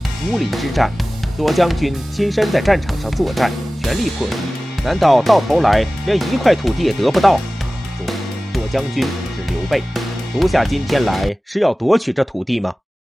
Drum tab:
CC |x---------------|----------------|x-x-x-x-x-x-x-x-|x-x-x-x-x-x-x-x-|
HH |----o---o---o---|o---o---o---o---|----------------|----------------|
SD |----o-------o---|----o------oo---|----o-------o---|----o-------o---|
BD |o-----o-o-o---o-|------o-o-o-----|o-------o-------|o-------o-------|

CC |x-x-x-x-x-x-x-x-|x-x-x-x-x-x-x---|
HH |----------------|----------------|
SD |----o-------o---|----o-------o-o-|
BD |o-------o-------|o-------o-o----o|